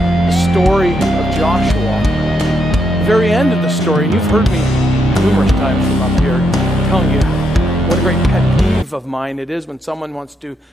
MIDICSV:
0, 0, Header, 1, 5, 480
1, 0, Start_track
1, 0, Key_signature, -3, "minor"
1, 0, Tempo, 690449
1, 1178, Time_signature, 4, 2, 24, 8
1, 6141, End_track
2, 0, Start_track
2, 0, Title_t, "Lead electric guitar"
2, 0, Program_c, 0, 29
2, 0, Note_on_c, 0, 77, 98
2, 191, Note_off_c, 0, 77, 0
2, 200, Note_on_c, 0, 79, 101
2, 703, Note_off_c, 0, 79, 0
2, 708, Note_on_c, 0, 77, 101
2, 943, Note_off_c, 0, 77, 0
2, 951, Note_on_c, 0, 77, 87
2, 1169, Note_off_c, 0, 77, 0
2, 1174, Note_on_c, 0, 75, 95
2, 2592, Note_off_c, 0, 75, 0
2, 6141, End_track
3, 0, Start_track
3, 0, Title_t, "Distorted electric guitar"
3, 0, Program_c, 1, 30
3, 0, Note_on_c, 1, 41, 90
3, 0, Note_on_c, 1, 53, 104
3, 438, Note_off_c, 1, 41, 0
3, 440, Note_on_c, 1, 39, 91
3, 445, Note_off_c, 1, 53, 0
3, 450, Note_on_c, 1, 51, 99
3, 681, Note_off_c, 1, 39, 0
3, 685, Note_off_c, 1, 51, 0
3, 685, Note_on_c, 1, 36, 85
3, 688, Note_on_c, 1, 48, 100
3, 1165, Note_off_c, 1, 36, 0
3, 1167, Note_off_c, 1, 48, 0
3, 1170, Note_on_c, 1, 44, 102
3, 1175, Note_on_c, 1, 56, 102
3, 1407, Note_off_c, 1, 44, 0
3, 1409, Note_off_c, 1, 56, 0
3, 1410, Note_on_c, 1, 39, 97
3, 1412, Note_on_c, 1, 51, 89
3, 1885, Note_off_c, 1, 39, 0
3, 1888, Note_on_c, 1, 41, 92
3, 1889, Note_off_c, 1, 51, 0
3, 1895, Note_on_c, 1, 53, 100
3, 2118, Note_off_c, 1, 41, 0
3, 2125, Note_off_c, 1, 53, 0
3, 2127, Note_on_c, 1, 41, 89
3, 2133, Note_on_c, 1, 53, 104
3, 2839, Note_off_c, 1, 41, 0
3, 2842, Note_on_c, 1, 44, 85
3, 2847, Note_off_c, 1, 53, 0
3, 2849, Note_on_c, 1, 56, 108
3, 3084, Note_off_c, 1, 44, 0
3, 3088, Note_off_c, 1, 56, 0
3, 3088, Note_on_c, 1, 36, 102
3, 3095, Note_on_c, 1, 48, 105
3, 3567, Note_off_c, 1, 36, 0
3, 3571, Note_off_c, 1, 48, 0
3, 3572, Note_on_c, 1, 43, 107
3, 3581, Note_on_c, 1, 55, 107
3, 3805, Note_off_c, 1, 43, 0
3, 3807, Note_on_c, 1, 36, 98
3, 3811, Note_off_c, 1, 55, 0
3, 3813, Note_on_c, 1, 48, 98
3, 4285, Note_off_c, 1, 36, 0
3, 4288, Note_off_c, 1, 48, 0
3, 4295, Note_on_c, 1, 41, 86
3, 4299, Note_on_c, 1, 53, 101
3, 4529, Note_off_c, 1, 41, 0
3, 4531, Note_off_c, 1, 53, 0
3, 4531, Note_on_c, 1, 36, 97
3, 4538, Note_on_c, 1, 48, 108
3, 5005, Note_off_c, 1, 36, 0
3, 5008, Note_off_c, 1, 48, 0
3, 5014, Note_on_c, 1, 39, 108
3, 5021, Note_on_c, 1, 51, 120
3, 5258, Note_off_c, 1, 39, 0
3, 5258, Note_on_c, 1, 41, 94
3, 5265, Note_off_c, 1, 51, 0
3, 5265, Note_on_c, 1, 53, 102
3, 5726, Note_off_c, 1, 41, 0
3, 5729, Note_off_c, 1, 53, 0
3, 5730, Note_on_c, 1, 36, 96
3, 5741, Note_on_c, 1, 48, 100
3, 5962, Note_off_c, 1, 36, 0
3, 5965, Note_on_c, 1, 42, 102
3, 5967, Note_off_c, 1, 48, 0
3, 5975, Note_on_c, 1, 54, 100
3, 6141, Note_off_c, 1, 42, 0
3, 6141, Note_off_c, 1, 54, 0
3, 6141, End_track
4, 0, Start_track
4, 0, Title_t, "Picked electric bass"
4, 0, Program_c, 2, 34
4, 0, Note_on_c, 2, 29, 88
4, 427, Note_off_c, 2, 29, 0
4, 461, Note_on_c, 2, 27, 100
4, 682, Note_off_c, 2, 27, 0
4, 702, Note_on_c, 2, 24, 108
4, 1153, Note_off_c, 2, 24, 0
4, 1184, Note_on_c, 2, 32, 99
4, 1405, Note_off_c, 2, 32, 0
4, 1423, Note_on_c, 2, 27, 91
4, 1874, Note_off_c, 2, 27, 0
4, 1904, Note_on_c, 2, 29, 90
4, 2126, Note_off_c, 2, 29, 0
4, 3103, Note_on_c, 2, 24, 99
4, 3554, Note_off_c, 2, 24, 0
4, 3584, Note_on_c, 2, 31, 100
4, 3805, Note_off_c, 2, 31, 0
4, 3820, Note_on_c, 2, 24, 87
4, 4271, Note_off_c, 2, 24, 0
4, 4297, Note_on_c, 2, 29, 107
4, 4520, Note_off_c, 2, 29, 0
4, 4541, Note_on_c, 2, 24, 101
4, 4989, Note_off_c, 2, 24, 0
4, 5016, Note_on_c, 2, 27, 102
4, 5238, Note_off_c, 2, 27, 0
4, 5256, Note_on_c, 2, 29, 95
4, 5704, Note_off_c, 2, 29, 0
4, 5735, Note_on_c, 2, 24, 89
4, 5955, Note_off_c, 2, 24, 0
4, 5972, Note_on_c, 2, 30, 105
4, 6141, Note_off_c, 2, 30, 0
4, 6141, End_track
5, 0, Start_track
5, 0, Title_t, "Drums"
5, 219, Note_on_c, 9, 51, 83
5, 288, Note_off_c, 9, 51, 0
5, 459, Note_on_c, 9, 36, 99
5, 461, Note_on_c, 9, 51, 65
5, 528, Note_off_c, 9, 36, 0
5, 530, Note_off_c, 9, 51, 0
5, 701, Note_on_c, 9, 51, 99
5, 711, Note_on_c, 9, 38, 110
5, 770, Note_off_c, 9, 51, 0
5, 780, Note_off_c, 9, 38, 0
5, 942, Note_on_c, 9, 51, 75
5, 1012, Note_off_c, 9, 51, 0
5, 1077, Note_on_c, 9, 38, 34
5, 1147, Note_off_c, 9, 38, 0
5, 1184, Note_on_c, 9, 36, 107
5, 1188, Note_on_c, 9, 51, 98
5, 1253, Note_off_c, 9, 36, 0
5, 1257, Note_off_c, 9, 51, 0
5, 1422, Note_on_c, 9, 36, 110
5, 1423, Note_on_c, 9, 51, 72
5, 1492, Note_off_c, 9, 36, 0
5, 1493, Note_off_c, 9, 51, 0
5, 1665, Note_on_c, 9, 51, 99
5, 1674, Note_on_c, 9, 38, 116
5, 1734, Note_off_c, 9, 51, 0
5, 1744, Note_off_c, 9, 38, 0
5, 1903, Note_on_c, 9, 36, 108
5, 1906, Note_on_c, 9, 51, 70
5, 1973, Note_off_c, 9, 36, 0
5, 1975, Note_off_c, 9, 51, 0
5, 2637, Note_on_c, 9, 38, 62
5, 2706, Note_off_c, 9, 38, 0
5, 2749, Note_on_c, 9, 48, 63
5, 2819, Note_off_c, 9, 48, 0
5, 2864, Note_on_c, 9, 45, 90
5, 2934, Note_off_c, 9, 45, 0
5, 2984, Note_on_c, 9, 43, 89
5, 3053, Note_off_c, 9, 43, 0
5, 3102, Note_on_c, 9, 36, 110
5, 3103, Note_on_c, 9, 49, 120
5, 3171, Note_off_c, 9, 36, 0
5, 3172, Note_off_c, 9, 49, 0
5, 3581, Note_on_c, 9, 46, 70
5, 3590, Note_on_c, 9, 38, 120
5, 3650, Note_off_c, 9, 46, 0
5, 3660, Note_off_c, 9, 38, 0
5, 3819, Note_on_c, 9, 36, 116
5, 3888, Note_off_c, 9, 36, 0
5, 4057, Note_on_c, 9, 46, 68
5, 4126, Note_off_c, 9, 46, 0
5, 4298, Note_on_c, 9, 36, 100
5, 4367, Note_off_c, 9, 36, 0
5, 4535, Note_on_c, 9, 46, 74
5, 4544, Note_on_c, 9, 38, 127
5, 4604, Note_off_c, 9, 46, 0
5, 4614, Note_off_c, 9, 38, 0
5, 5016, Note_on_c, 9, 36, 112
5, 5017, Note_on_c, 9, 46, 73
5, 5085, Note_off_c, 9, 36, 0
5, 5086, Note_off_c, 9, 46, 0
5, 5255, Note_on_c, 9, 36, 116
5, 5325, Note_off_c, 9, 36, 0
5, 5491, Note_on_c, 9, 46, 68
5, 5501, Note_on_c, 9, 38, 121
5, 5561, Note_off_c, 9, 46, 0
5, 5570, Note_off_c, 9, 38, 0
5, 5734, Note_on_c, 9, 36, 108
5, 5804, Note_off_c, 9, 36, 0
5, 5973, Note_on_c, 9, 36, 109
5, 5976, Note_on_c, 9, 46, 72
5, 6042, Note_off_c, 9, 36, 0
5, 6046, Note_off_c, 9, 46, 0
5, 6141, End_track
0, 0, End_of_file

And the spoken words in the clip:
the story of Joshua. The very end of the story, and you've heard me numerous times from up here telling you what a great pet peeve of mine it is when someone wants to